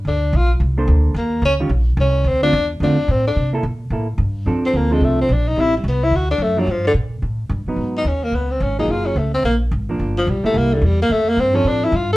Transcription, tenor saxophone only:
X:1
M:4/4
L:1/8
Q:"Swing" 1/4=217
K:F
V:1 name="Tenor saxophone"
D2 F z4 z | B,2 _D z3 D2 | C D2 z D2 C D- | D z6 z |
z C B, _A, =A, C D _E | E G, =B, E ^F D A, ^F, | F, D, z6 | z _E _D B, =B, C D E |
F _D A, C B, z3 | z F, G, A, B, D, G, B, | A, B, C _D =D E F A |]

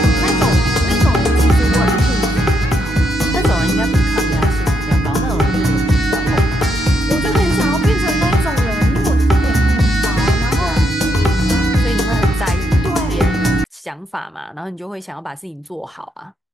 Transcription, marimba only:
X:1
M:4/4
L:1/16
Q:"Swing 16ths" 1/4=123
K:G#m
V:1 name="Marimba"
G, D z4 A, D C D D D G, F, G, A, | G, D z4 B, D C D z G F, D C D | G, D z4 B, D C D z G F, D C D | G, D z4 A, D C D z G F, D C D |
G, D z4 A, D C D D C C G, G, A, | G, D z4 B, D C D z G F, D C D | G, D z4 B, D C D z G F, D C D |]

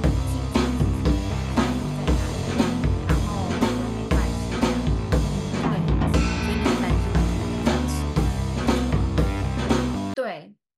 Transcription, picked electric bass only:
X:1
M:4/4
L:1/8
Q:1/4=118
K:Cdor
V:1 name="Picked electric bass" clef=bass
C,,2 C,, C,, G,, C,, C,, G,,, | F,,, F,,, F,,, F,,, F,,, F,,, A,,,2 | B,,,2 B,,, A,,, G,,, G,,, G,,, A,,, | B,,, B,,, B,,, B,,, B,,, B,,, D,,2 |
C,,2 C,, C,, G,, C,, C,, G,, |]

